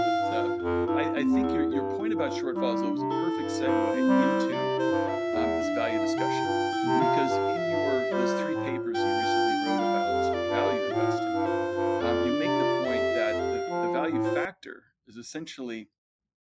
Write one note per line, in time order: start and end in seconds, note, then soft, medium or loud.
0.00 0.26 E4 medium
0.00 0.55 F5 loud
0.17 0.54 G2 medium
0.32 0.54 F4 medium
0.59 0.83 F2 loud
0.59 0.82 F4 medium
0.86 1.11 G2 medium
0.86 1.10 E4 medium
1.16 1.38 C4 medium
1.29 1.65 E2 medium
1.44 1.66 E4 medium
1.70 1.95 G2 medium
1.70 1.94 G4 medium
2.00 2.22 E4 medium
2.12 2.37 G2 medium
2.27 2.50 F4 medium
2.54 2.91 G3 medium
2.54 2.78 E4 medium
2.83 3.05 D4 medium
2.96 3.20 C3 medium
3.10 3.33 E4 medium
3.10 3.68 A4 medium
3.38 3.62 G2 medium
3.38 3.61 E4 medium
3.66 3.90 G2 medium
3.66 3.89 E4 medium
3.66 4.54 C5 medium
3.94 4.16 C4 medium
4.08 4.44 G3 medium
4.22 4.44 E4 medium
4.50 4.86 C3 medium
4.50 4.73 G4 medium
4.50 4.79 D5 medium
4.78 5.00 E4 medium
4.78 5.09 C5 medium
4.91 5.15 G2 medium
5.06 5.28 F4 medium
5.06 6.20 E5 medium
5.33 5.57 E2 medium
5.33 5.56 E4 medium
5.61 5.83 D4 medium
5.75 6.11 G2 medium
5.89 6.12 E4 medium
6.17 6.41 C3 medium
6.17 6.40 E4 medium
6.17 7.00 G5 medium
6.45 6.69 G2 medium
6.45 6.67 F4 medium
6.73 6.95 E4 medium
6.86 7.22 C3 medium
7.00 7.23 F4 medium
7.00 7.59 F5 loud
7.28 7.52 G2 medium
7.28 7.50 G4 medium
7.56 7.78 F4 medium
7.56 8.14 E5 loud
7.69 7.94 G2 medium
7.83 8.06 G4 medium
8.11 8.48 G3 medium
8.11 8.34 F4 medium
8.11 8.68 C5 medium
8.39 8.61 E4 medium
8.53 8.77 A2 medium
8.67 8.89 F4 medium
8.95 9.19 G2 medium
8.95 9.17 F4 medium
8.95 9.80 G5 loud
9.22 9.47 G2 medium
9.22 9.45 F4 medium
9.50 9.73 D4 medium
9.64 10.01 G3 medium
9.79 10.01 F4 medium
9.79 10.35 F5 loud
10.06 10.42 F2 medium
10.06 10.29 G4 medium
10.34 10.57 F4 medium
10.34 10.92 D5 medium
10.48 10.72 G2 loud
10.63 10.85 G4 medium
10.90 11.14 A2 medium
10.90 11.13 F4 medium
10.90 11.47 F5 medium
11.18 11.40 E4 medium
11.31 11.68 G2 medium
11.46 11.68 F4 medium
11.46 12.02 C5 medium
11.73 11.97 G2 loud
11.73 11.96 F4 medium
12.00 12.25 F2 loud
12.00 12.23 F4 medium
12.00 12.86 D5 loud
12.29 12.51 D4 medium
12.43 12.79 C3 medium
12.56 12.79 F4 medium
12.84 13.09 F2 medium
12.84 13.06 G4 medium
12.84 13.41 E5 medium
13.11 13.34 F4 medium
13.27 13.51 F2 medium
13.39 13.62 G4 medium
13.39 13.96 F5 medium
13.67 14.04 F3 medium
13.67 13.90 F4 medium
13.96 14.18 E4 medium
14.10 14.34 A2 medium
14.25 14.45 F4 medium
14.25 14.45 C5 medium